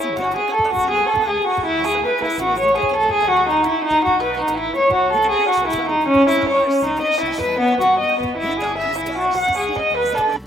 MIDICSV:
0, 0, Header, 1, 2, 480
1, 0, Start_track
1, 0, Tempo, 743494
1, 1070, Time_signature, 3, 2, 24, 8
1, 1547, Tempo, 728155
1, 3467, Tempo, 763359
1, 4907, Tempo, 797872
1, 6572, End_track
2, 0, Start_track
2, 0, Title_t, "Violin"
2, 0, Program_c, 0, 40
2, 1, Note_on_c, 0, 64, 53
2, 109, Note_off_c, 0, 64, 0
2, 121, Note_on_c, 0, 66, 64
2, 229, Note_off_c, 0, 66, 0
2, 234, Note_on_c, 0, 68, 65
2, 345, Note_off_c, 0, 68, 0
2, 349, Note_on_c, 0, 69, 56
2, 462, Note_off_c, 0, 69, 0
2, 469, Note_on_c, 0, 66, 68
2, 581, Note_off_c, 0, 66, 0
2, 584, Note_on_c, 0, 68, 78
2, 699, Note_off_c, 0, 68, 0
2, 704, Note_on_c, 0, 69, 68
2, 821, Note_off_c, 0, 69, 0
2, 828, Note_on_c, 0, 68, 65
2, 946, Note_off_c, 0, 68, 0
2, 949, Note_on_c, 0, 66, 64
2, 1070, Note_off_c, 0, 66, 0
2, 1070, Note_on_c, 0, 64, 90
2, 1192, Note_off_c, 0, 64, 0
2, 1207, Note_on_c, 0, 68, 67
2, 1319, Note_off_c, 0, 68, 0
2, 1332, Note_on_c, 0, 71, 72
2, 1439, Note_off_c, 0, 71, 0
2, 1448, Note_on_c, 0, 64, 64
2, 1554, Note_off_c, 0, 64, 0
2, 1562, Note_on_c, 0, 66, 74
2, 1670, Note_off_c, 0, 66, 0
2, 1676, Note_on_c, 0, 73, 74
2, 1786, Note_off_c, 0, 73, 0
2, 1794, Note_on_c, 0, 68, 66
2, 1905, Note_off_c, 0, 68, 0
2, 1920, Note_on_c, 0, 69, 71
2, 2028, Note_on_c, 0, 68, 88
2, 2029, Note_off_c, 0, 69, 0
2, 2143, Note_off_c, 0, 68, 0
2, 2145, Note_on_c, 0, 66, 75
2, 2261, Note_off_c, 0, 66, 0
2, 2268, Note_on_c, 0, 63, 70
2, 2382, Note_off_c, 0, 63, 0
2, 2388, Note_on_c, 0, 64, 65
2, 2498, Note_on_c, 0, 63, 92
2, 2501, Note_off_c, 0, 64, 0
2, 2616, Note_off_c, 0, 63, 0
2, 2635, Note_on_c, 0, 66, 72
2, 2744, Note_off_c, 0, 66, 0
2, 2753, Note_on_c, 0, 71, 69
2, 2863, Note_off_c, 0, 71, 0
2, 2874, Note_on_c, 0, 63, 56
2, 2982, Note_on_c, 0, 64, 68
2, 2984, Note_off_c, 0, 63, 0
2, 3099, Note_off_c, 0, 64, 0
2, 3104, Note_on_c, 0, 73, 76
2, 3217, Note_on_c, 0, 66, 71
2, 3222, Note_off_c, 0, 73, 0
2, 3340, Note_off_c, 0, 66, 0
2, 3345, Note_on_c, 0, 69, 72
2, 3462, Note_on_c, 0, 68, 83
2, 3466, Note_off_c, 0, 69, 0
2, 3580, Note_on_c, 0, 66, 70
2, 3582, Note_off_c, 0, 68, 0
2, 3696, Note_on_c, 0, 64, 68
2, 3701, Note_off_c, 0, 66, 0
2, 3821, Note_off_c, 0, 64, 0
2, 3830, Note_on_c, 0, 63, 66
2, 3948, Note_on_c, 0, 61, 94
2, 3951, Note_off_c, 0, 63, 0
2, 4071, Note_off_c, 0, 61, 0
2, 4083, Note_on_c, 0, 64, 70
2, 4197, Note_off_c, 0, 64, 0
2, 4208, Note_on_c, 0, 73, 69
2, 4317, Note_off_c, 0, 73, 0
2, 4327, Note_on_c, 0, 61, 57
2, 4433, Note_on_c, 0, 63, 65
2, 4435, Note_off_c, 0, 61, 0
2, 4540, Note_on_c, 0, 75, 73
2, 4547, Note_off_c, 0, 63, 0
2, 4659, Note_on_c, 0, 64, 57
2, 4661, Note_off_c, 0, 75, 0
2, 4780, Note_off_c, 0, 64, 0
2, 4786, Note_on_c, 0, 71, 69
2, 4902, Note_on_c, 0, 59, 84
2, 4905, Note_off_c, 0, 71, 0
2, 5020, Note_off_c, 0, 59, 0
2, 5029, Note_on_c, 0, 66, 63
2, 5141, Note_on_c, 0, 75, 64
2, 5143, Note_off_c, 0, 66, 0
2, 5260, Note_off_c, 0, 75, 0
2, 5266, Note_on_c, 0, 59, 52
2, 5370, Note_on_c, 0, 64, 74
2, 5384, Note_off_c, 0, 59, 0
2, 5497, Note_off_c, 0, 64, 0
2, 5506, Note_on_c, 0, 68, 60
2, 5617, Note_on_c, 0, 76, 63
2, 5626, Note_off_c, 0, 68, 0
2, 5739, Note_on_c, 0, 64, 51
2, 5741, Note_off_c, 0, 76, 0
2, 5857, Note_on_c, 0, 66, 65
2, 5862, Note_off_c, 0, 64, 0
2, 5975, Note_on_c, 0, 78, 64
2, 5981, Note_off_c, 0, 66, 0
2, 6095, Note_on_c, 0, 68, 55
2, 6099, Note_off_c, 0, 78, 0
2, 6218, Note_off_c, 0, 68, 0
2, 6221, Note_on_c, 0, 75, 68
2, 6332, Note_on_c, 0, 71, 74
2, 6341, Note_off_c, 0, 75, 0
2, 6454, Note_on_c, 0, 69, 60
2, 6457, Note_off_c, 0, 71, 0
2, 6572, Note_off_c, 0, 69, 0
2, 6572, End_track
0, 0, End_of_file